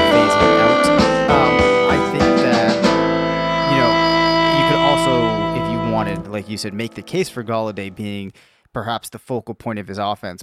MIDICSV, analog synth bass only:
0, 0, Header, 1, 2, 480
1, 0, Start_track
1, 0, Key_signature, 0, "minor"
1, 0, Tempo, 580271
1, 334, Time_signature, 4, 2, 24, 8
1, 817, Tempo, 607903
1, 1777, Tempo, 645856
1, 6804, End_track
2, 0, Start_track
2, 0, Title_t, "Analog synth bass"
2, 0, Program_c, 0, 38
2, 96, Note_on_c, 0, 31, 106
2, 291, Note_off_c, 0, 31, 0
2, 334, Note_on_c, 0, 33, 102
2, 531, Note_off_c, 0, 33, 0
2, 696, Note_on_c, 0, 33, 96
2, 796, Note_off_c, 0, 33, 0
2, 817, Note_on_c, 0, 33, 105
2, 1010, Note_off_c, 0, 33, 0
2, 1054, Note_on_c, 0, 33, 102
2, 1249, Note_off_c, 0, 33, 0
2, 1291, Note_on_c, 0, 28, 114
2, 1489, Note_off_c, 0, 28, 0
2, 1535, Note_on_c, 0, 28, 107
2, 1735, Note_off_c, 0, 28, 0
2, 1780, Note_on_c, 0, 28, 100
2, 1971, Note_off_c, 0, 28, 0
2, 2013, Note_on_c, 0, 28, 108
2, 2208, Note_off_c, 0, 28, 0
2, 2255, Note_on_c, 0, 33, 107
2, 4740, Note_off_c, 0, 33, 0
2, 6804, End_track
0, 0, End_of_file